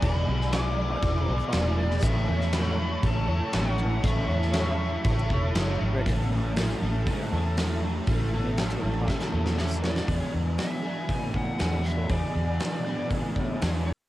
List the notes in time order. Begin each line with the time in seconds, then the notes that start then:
0.02 E1 E3 G#3 B3 E4 G#4 D5 B5, kick, crash
0.27 B1 B3 E4 G#4 D5
0.41 snare
0.52 B3 E4 G#4 D5 D6, snare, crash
0.78 B3 E4 G#4 D5
1.02 E1, kick, crash
1.28 B1 B3 E4 G#4 D5
1.52 E1 B3 E4 G#4 D5, snare, crash
1.79 D5
1.91 snare
2.02 A1 A3 C#4 E4 A4 C#5 E5, kick, crash
2.28 E2 E4 A4 C#5
2.41 snare
2.52 C#4 E4 A4 C#5 B5, snare, crash
2.78 E4 A4 C#5
3.03 A1 A5, kick, crash
3.28 E2 E4 A4 C#5
3.53 A1 C#4 E4 A4 C#5 F#5, snare, crash
4.03 A1 A3 C#4 E4 A4 C#5 E5, kick, crash
4.28 E2 E4 A4 C#5
4.42 snare
4.52 C#4 E4 A4 C#5, snare, crash
4.78 E4 A4 C#5
5.04 A1, kick, crash
5.30 E1 E4 A4 C#5, kick
5.54 F#1 C#4 E4 A4 C#5, snare, crash
5.81 G#1
6.06 A1 A3 C#4 E4 A4, kick, open hi-hat
6.31 C#4 E4 A4
6.56 A3 C#4 E4 A4, snare, open hi-hat
6.82 A1 A3 C#4 E4 A4
7.07 A3 C#4 E4 A4, kick, open hi-hat
7.32 E2 C#4 E4 A4
7.57 A3 C#4 E4 A4, snare, open hi-hat
7.83 C#4 E4 A4
8.07 A1 A3 C#4 E4 A4, kick, open hi-hat
8.33 C#4 E4 A4
8.57 A3 C#4 E4 A4, snare, open hi-hat
8.81 A1 A3 C#4 E4 A4
9.07 A3 C#4 E4 A4, kick, snare
9.21 snare
9.32 E2 C#4 E4 A4
9.46 snare
9.57 A3 C#4 E4 A4, snare
9.83 C#4 E4 A4 D5, snare
9.96 snare
10.07 E2 E3 B3 D4 G#4, kick, open hi-hat
10.18 C#5
10.34 E2
10.58 E5, snare, open hi-hat
10.83 E3 B3 D4 G#4
11.09 G#5, kick, open hi-hat
11.34 F#5, kick
11.58 E2 E3 B3 D4 G#4 F#5, snare, open hi-hat
11.85 E5, snare
12.09 E2 E3 B3 D4 G#4 D5, kick, open hi-hat
12.35 E2
12.60 snare, open hi-hat
12.86 E3 B3 D4 G#4
13.11 kick, open hi-hat
13.36 kick
13.62 E2 E3 B3 D4 G#4, snare, open hi-hat
13.87 C#5